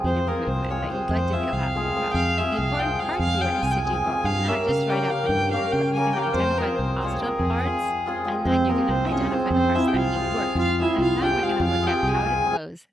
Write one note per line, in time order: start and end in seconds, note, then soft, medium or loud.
0.04 0.30 F2 medium
0.04 0.29 C5 medium
0.27 0.69 G#3 medium
0.27 0.42 C4 medium
0.27 0.42 F4 medium
0.27 0.42 G#4 medium
0.27 0.49 A#4 medium
0.47 0.84 C2 medium
0.47 0.72 C5 medium
0.70 0.88 G#3 medium
0.70 0.84 C4 medium
0.70 0.84 F4 medium
0.70 0.85 G#4 medium
0.70 0.90 C#5 medium
0.90 1.31 G#3 medium
0.90 1.04 C4 medium
0.90 1.04 F4 soft
0.90 1.05 G#4 medium
0.90 1.08 C5 medium
1.09 1.35 F2 medium
1.09 1.35 C5 medium
1.32 1.74 G#3 medium
1.32 1.47 C4 medium
1.32 1.47 F4 medium
1.32 1.48 G#4 medium
1.32 1.55 E5 medium
1.53 1.90 C2 medium
1.53 2.10 F5 medium
1.75 1.93 G#3 medium
1.75 1.89 C4 medium
1.75 1.90 F4 medium
1.75 1.90 G#4 medium
1.95 2.37 G#3 medium
1.95 2.09 C4 medium
1.95 2.10 F4 soft
1.95 2.10 G#4 medium
2.11 2.41 F2 loud
2.11 2.40 F5 loud
2.11 2.15 G5 medium
2.38 2.79 G#3 medium
2.38 2.53 C4 medium
2.38 2.53 F4 medium
2.38 2.53 G#4 medium
2.38 2.58 E5 loud
2.56 2.95 C2 medium
2.56 2.80 F5 medium
2.79 2.99 G#3 medium
2.79 2.95 C4 medium
2.79 2.95 F4 medium
2.79 2.95 G#4 medium
2.79 3.01 G5 medium
3.00 3.43 G#3 medium
3.00 3.15 C4 soft
3.00 3.15 F4 medium
3.00 3.15 G#4 medium
3.00 3.17 F5 medium
3.18 3.46 F2 loud
3.18 3.43 F5 loud
3.41 3.83 G#3 medium
3.41 3.59 C4 medium
3.41 3.64 G5 loud
3.46 3.59 F4 medium
3.46 3.59 G#4 medium
3.63 4.00 C2 medium
3.63 3.72 G#5 medium
3.71 3.79 G5 medium
3.78 4.27 G#5 medium
3.85 4.03 G#3 medium
3.85 4.00 C4 medium
3.85 4.00 F4 medium
3.85 4.01 G#4 medium
4.04 4.30 G#3 medium
4.04 4.20 C4 medium
4.04 4.20 F4 medium
4.04 4.20 G#4 medium
4.24 4.51 G2 medium
4.24 4.50 F5 loud
4.47 4.63 A#3 medium
4.47 4.63 C#4 medium
4.47 4.63 G4 medium
4.47 4.63 A#4 medium
4.47 4.66 E5 medium
4.67 5.06 C#3 medium
4.67 4.91 F5 medium
4.90 5.05 A#3 medium
4.90 5.05 C#4 medium
4.90 5.06 G4 medium
4.90 5.06 A#4 medium
4.90 5.12 G5 medium
5.10 5.24 A#3 medium
5.10 5.25 C#4 medium
5.10 5.25 G4 medium
5.10 5.26 A#4 medium
5.10 5.28 F5 medium
5.26 5.56 G2 medium
5.26 5.50 G5 loud
5.51 5.68 A#3 medium
5.51 5.69 C#4 medium
5.51 5.73 F5 medium
5.56 5.70 G4 medium
5.56 5.70 A#4 medium
5.72 6.10 C#3 medium
5.72 5.93 G5 medium
5.93 6.11 A#3 medium
5.93 6.14 G#5 medium
5.97 6.11 C#4 medium
5.97 6.11 G4 medium
5.97 6.12 A#4 medium
6.13 6.30 A#3 medium
6.13 6.30 G4 medium
6.13 6.20 G5 medium
6.17 6.31 C#4 medium
6.17 6.31 A#4 medium
6.17 6.23 F5 medium
6.22 6.32 G5 medium
6.31 6.61 F2 medium
6.31 6.59 C5 loud
6.58 7.01 G#3 medium
6.58 6.74 C4 medium
6.58 6.74 F4 medium
6.58 6.74 G#4 medium
6.58 6.77 A#4 medium
6.76 7.16 C2 medium
6.76 6.99 C5 medium
6.99 7.20 G#3 medium
6.99 7.16 C4 medium
6.99 7.08 C5 medium
7.04 7.17 F4 medium
7.04 7.17 G#4 medium
7.04 7.11 C#5 medium
7.09 7.21 C5 medium
7.20 7.62 G#3 medium
7.20 7.36 C4 soft
7.20 7.36 F4 medium
7.20 7.36 G#4 medium
7.20 7.41 A#4 medium
7.39 7.66 F2 medium
7.39 8.25 G#4 medium
7.63 8.05 G#3 medium
7.63 7.79 C4 medium
7.63 7.79 F4 medium
7.63 7.79 G#4 medium
8.06 8.23 G#3 medium
8.06 8.21 C4 medium
8.06 8.21 F4 medium
8.06 8.22 G#4 medium
8.24 8.51 G#3 medium
8.24 8.40 C4 medium
8.24 8.40 F4 medium
8.24 8.40 G#4 medium
8.45 8.72 F2 medium
8.45 8.73 C4 medium
8.45 8.70 C5 medium
8.69 9.09 G#3 medium
8.69 8.91 A#3 medium
8.69 8.84 C4 medium
8.69 8.84 F4 medium
8.69 8.84 G#4 medium
8.69 8.92 A#4 medium
8.89 9.26 C2 medium
8.89 9.08 C4 medium
8.89 9.08 C5 medium
9.06 9.14 E4 soft
9.06 9.14 E5 medium
9.11 9.29 G#3 medium
9.11 9.25 C4 medium
9.11 9.34 C#4 medium
9.11 9.26 F4 medium
9.11 9.26 G#4 medium
9.11 9.35 C#5 medium
9.30 9.72 G#3 medium
9.30 9.45 C4 medium
9.30 9.51 C4 medium
9.30 9.45 F4 medium
9.30 9.46 G#4 medium
9.30 9.52 C5 medium
9.50 9.77 F2 medium
9.50 9.78 C4 medium
9.50 9.77 C5 loud
9.74 10.14 G#3 medium
9.74 9.88 C4 medium
9.74 9.90 E4 medium
9.74 9.89 F4 medium
9.74 9.89 G#4 medium
9.74 9.89 E5 medium
9.87 9.97 G4 medium
9.87 9.98 G5 medium
9.94 10.31 C2 medium
9.94 10.56 F4 medium
9.94 10.56 F5 loud
10.15 10.34 G#3 medium
10.15 10.30 C4 medium
10.15 10.30 F4 medium
10.15 10.31 G#4 medium
10.35 10.79 G#3 medium
10.35 10.50 C4 medium
10.35 10.50 F4 medium
10.35 10.51 G#4 medium
10.55 10.81 F2 medium
10.55 10.78 F4 loud
10.55 10.79 F5 loud
10.79 11.20 G#3 medium
10.79 10.94 C4 medium
10.79 10.99 E4 medium
10.79 10.94 F4 medium
10.79 10.95 G#4 medium
10.79 10.99 E5 medium
10.98 11.35 C2 medium
10.98 11.21 F4 medium
10.98 11.21 F5 medium
11.21 11.39 G#3 medium
11.21 11.36 C4 medium
11.21 11.36 F4 medium
11.21 11.46 G4 medium
11.21 11.36 G#4 medium
11.21 11.45 G5 medium
11.40 11.81 G#3 medium
11.40 11.55 C4 medium
11.40 11.55 F4 medium
11.40 11.55 G#4 medium
11.40 11.61 F5 medium
11.45 11.62 F4 medium
11.60 11.86 F2 loud
11.60 11.88 F5 loud
11.65 11.90 F4 medium
11.83 12.23 G#3 medium
11.83 11.98 C4 medium
11.83 11.98 F4 medium
11.83 11.99 G#4 medium
11.83 12.10 G5 medium
11.88 12.09 G4 medium
12.03 12.40 C2 medium
12.08 12.58 G#4 loud
12.08 12.58 G#5 loud
12.24 12.44 G#3 medium
12.24 12.39 C4 medium
12.24 12.40 F4 medium
12.24 12.40 G#4 medium
12.45 12.58 G#3 medium
12.45 12.58 C4 medium
12.45 12.58 F4 medium
12.45 12.58 G#4 medium